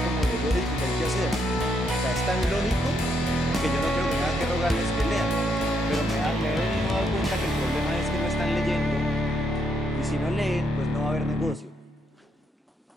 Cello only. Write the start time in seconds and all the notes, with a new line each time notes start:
Already playing: D#4
0.80 F#4
1.35 A4
1.90 B4
2.99 B3
3.54 C#4
4.41 B3
4.70 C#4
7.24 D4